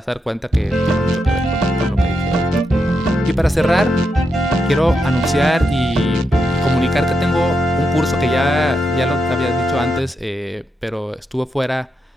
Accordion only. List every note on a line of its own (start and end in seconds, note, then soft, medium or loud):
0.71 1.21 C5 medium
1.26 1.44 G5 loud
1.44 1.81 F5 medium
1.80 1.88 G5 medium
1.98 2.48 F5 loud
2.54 2.61 D5 medium
2.72 3.21 C5 medium
3.60 4.11 C5 medium
4.14 4.22 G5 medium
4.33 4.70 F5 loud
4.70 4.78 G5 medium
4.88 4.94 F5 medium
4.95 5.01 G5 medium
5.02 5.92 F5 medium
6.33 9.99 F5 loud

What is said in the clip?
dar cuenta que tiene mucho que ver con, con lo que dije hoy. Y para cerrar, quiero anunciar y, comunicar que tengo un curso que ya, ya lo había dicho antes, eh, pero estuvo fuera